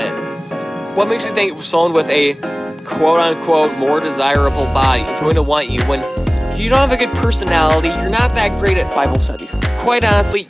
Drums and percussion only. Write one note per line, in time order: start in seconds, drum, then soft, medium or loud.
4.35 kick loud
4.35 closed hi-hat medium
4.35 crash loud
4.49 closed hi-hat soft
4.59 open hi-hat loud
4.73 closed hi-hat soft
4.83 kick loud
4.83 clap loud
4.83 closed hi-hat medium
4.97 closed hi-hat soft
5.07 open hi-hat loud
5.21 closed hi-hat soft
5.31 kick loud
5.31 closed hi-hat medium
5.45 closed hi-hat soft
5.55 open hi-hat loud
5.69 closed hi-hat soft
5.79 kick loud
5.79 clap loud
5.79 closed hi-hat medium
5.93 closed hi-hat soft
6.03 open hi-hat loud
6.17 closed hi-hat soft
6.27 kick loud
6.27 closed hi-hat medium
6.41 closed hi-hat soft
6.51 open hi-hat loud
6.65 closed hi-hat soft
6.75 kick loud
6.75 clap loud
6.75 closed hi-hat medium
6.89 open hi-hat medium
6.99 open hi-hat loud
7.13 closed hi-hat soft
7.23 kick loud
7.23 closed hi-hat medium
7.37 closed hi-hat soft
7.47 open hi-hat loud
7.61 closed hi-hat soft
7.71 kick loud
7.71 clap loud
7.71 closed hi-hat medium
7.85 closed hi-hat soft
7.95 open hi-hat loud
8.09 closed hi-hat soft
8.19 kick loud
8.19 closed hi-hat medium
8.33 closed hi-hat soft
8.43 open hi-hat loud
8.57 closed hi-hat soft
8.67 kick loud
8.67 clap loud
8.67 closed hi-hat medium
8.81 closed hi-hat soft
8.91 open hi-hat loud
9.05 closed hi-hat soft
9.15 kick loud
9.15 closed hi-hat medium
9.29 closed hi-hat soft
9.39 open hi-hat loud
9.53 closed hi-hat soft
9.63 kick loud
9.63 clap loud
9.63 closed hi-hat medium
9.77 closed hi-hat soft
9.87 open hi-hat loud
10.01 closed hi-hat soft
10.11 kick loud
10.11 closed hi-hat medium
10.25 closed hi-hat soft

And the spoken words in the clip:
it. What makes you think someone with a quote unquote more desirable body is going to want you when you don't have a good personality, you're not that great at Bible study. Quite honestly,